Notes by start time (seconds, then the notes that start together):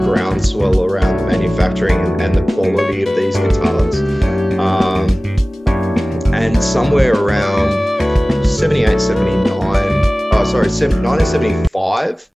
Already playing: A3 D4 E4 F#4 C#5
0.01 snare, closed hi-hat
0.16 snare
0.30 A1, closed hi-hat
0.44 kick, closed hi-hat
0.60 C#2, closed hi-hat
0.73 kick, closed hi-hat
0.89 closed hi-hat
1.02 B1 A3 D4 E4 F#4 C#5, kick, closed hi-hat
1.18 closed hi-hat
1.31 A1, snare
1.47 snare, closed hi-hat
1.60 B1, kick, closed hi-hat
1.76 snare, closed hi-hat
1.89 E2 A3 D4 F#4 G4 B4, kick, closed hi-hat
2.06 closed hi-hat
2.18 E2, closed hi-hat
2.34 kick, closed hi-hat
2.48 snare
2.63 F#2, closed hi-hat
2.77 C#5, closed hi-hat
2.92 G2, closed hi-hat
3.06 B4, closed hi-hat
3.22 closed hi-hat
3.34 G2 A3 D4 F#4 G4 A4 B4, closed hi-hat
3.50 kick, closed hi-hat
3.64 E2, snare
3.79 kick, snare, closed hi-hat
3.93 C#2 G4, closed hi-hat
4.09 snare, closed hi-hat
4.21 F#2 A3 D4 E4 G4 C#5, kick, closed hi-hat
4.28 A#3
4.38 closed hi-hat
4.50 F#2, closed hi-hat
4.66 snare, closed hi-hat
4.80 snare
4.95 E2, closed hi-hat
5.08 kick, closed hi-hat
5.24 G2, closed hi-hat
5.38 kick, closed hi-hat
5.53 closed hi-hat
5.66 F#2 A#3 D4 E4 G4 C#5, kick, closed hi-hat
5.83 closed hi-hat
5.96 E2, snare
6.12 closed hi-hat
6.25 F#1, kick, closed hi-hat
6.41 snare, closed hi-hat
6.54 B1 A3 D4 E4 F#4 C5, kick, closed hi-hat
6.62 C#5
6.71 closed hi-hat
6.83 B1, closed hi-hat
6.99 kick, closed hi-hat
7.13 snare
7.28 C#2, closed hi-hat
7.36 C#5
7.42 D5, closed hi-hat
7.57 D2, closed hi-hat
7.71 closed hi-hat
7.87 closed hi-hat
7.99 D2 A3 D4 E4 F#4 B4 C#5, closed hi-hat
8.15 kick, closed hi-hat
8.29 C#2, snare
8.44 kick, closed hi-hat
8.58 F#1 A4, closed hi-hat
8.73 closed hi-hat
8.86 B1 A3 D4 E4 F#4 A4 C#5, kick, closed hi-hat
9.03 closed hi-hat
9.15 B1 B4, closed hi-hat
9.32 closed hi-hat
9.45 B4, snare
9.61 A1, closed hi-hat
9.74 D5, kick, closed hi-hat
9.90 C#2, closed hi-hat
10.03 kick, closed hi-hat
10.19 closed hi-hat
10.32 B1 A3 D4 E4 F#4 C#5, kick, closed hi-hat
10.49 closed hi-hat
10.62 A1, snare
10.77 closed hi-hat
10.91 B1, kick, closed hi-hat
11.06 snare, closed hi-hat
11.19 E2 A3 D4 F#4 G4 B4, kick, closed hi-hat
11.36 closed hi-hat
11.49 E2, closed hi-hat